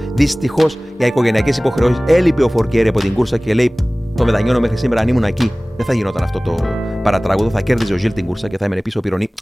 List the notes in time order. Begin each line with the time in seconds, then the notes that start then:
Already playing: G1 G3 D4 F4 A4 A#4
0.18 E1, kick, closed hi-hat
0.58 clap, closed hi-hat
1.00 D5 A5
1.20 G5
1.38 A#1 C5 F5, kick, closed hi-hat
1.60 A#4
1.75 C2 C3 C4, kick, closed hi-hat
1.80 F4 A#4
1.85 D5
2.58 A#1, closed hi-hat
2.98 clap, closed hi-hat
3.79 A1, kick, closed hi-hat
4.15 A#2 A#3, kick, closed hi-hat
4.20 A#1 A4 C5
4.25 D5
4.98 F1, closed hi-hat
5.38 clap, closed hi-hat
5.80 C6
6.19 G1 G5, kick, closed hi-hat
6.56 A1 A2 A3, kick, closed hi-hat
6.60 G4 C5
6.64 E5
7.39 G1, closed hi-hat
7.78 clap, closed hi-hat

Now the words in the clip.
Δυστυχώς για οικογενειακές υποχρεώσεις έλειπε ο Φορκέρη από την κούρσα και λέει: Το μετανιώνω μέχρι σήμερα αν ήμουν εκεί. Δεν θα γινόταν αυτό το παρατράγουδο. Θα κέρδιζε ο Ζιλ την κούρσα και θα έμενε πίσω ο Πυρονί.